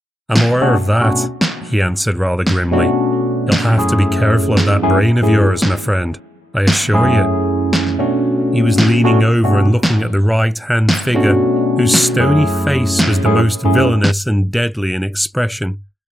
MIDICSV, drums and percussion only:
0, 0, Header, 1, 2, 480
1, 0, Start_track
1, 0, Tempo, 526316
1, 1766, Time_signature, 4, 2, 24, 8
1, 12876, End_track
2, 0, Start_track
2, 0, Title_t, "Drums"
2, 324, Note_on_c, 9, 38, 108
2, 415, Note_off_c, 9, 38, 0
2, 1287, Note_on_c, 9, 38, 107
2, 1379, Note_off_c, 9, 38, 0
2, 2248, Note_on_c, 9, 38, 109
2, 2340, Note_off_c, 9, 38, 0
2, 3208, Note_on_c, 9, 38, 107
2, 3299, Note_off_c, 9, 38, 0
2, 4168, Note_on_c, 9, 38, 106
2, 4259, Note_off_c, 9, 38, 0
2, 5127, Note_on_c, 9, 38, 106
2, 5218, Note_off_c, 9, 38, 0
2, 6087, Note_on_c, 9, 38, 107
2, 6179, Note_off_c, 9, 38, 0
2, 7049, Note_on_c, 9, 38, 108
2, 7140, Note_off_c, 9, 38, 0
2, 7173, Note_on_c, 9, 38, 31
2, 7264, Note_off_c, 9, 38, 0
2, 8008, Note_on_c, 9, 38, 102
2, 8100, Note_off_c, 9, 38, 0
2, 8967, Note_on_c, 9, 38, 97
2, 9058, Note_off_c, 9, 38, 0
2, 9929, Note_on_c, 9, 38, 100
2, 10020, Note_off_c, 9, 38, 0
2, 10887, Note_on_c, 9, 38, 100
2, 10978, Note_off_c, 9, 38, 0
2, 11848, Note_on_c, 9, 38, 108
2, 11939, Note_off_c, 9, 38, 0
2, 12805, Note_on_c, 9, 38, 106
2, 12876, Note_off_c, 9, 38, 0
2, 12876, End_track
0, 0, End_of_file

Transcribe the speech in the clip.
I'm aware of that, he answered rather grimly. You'll have to be careful of that brain of yours, my friend, I assure you. He was leaning over and looking at the right hand figure, whose stony face was the most villainous and deadly in expression.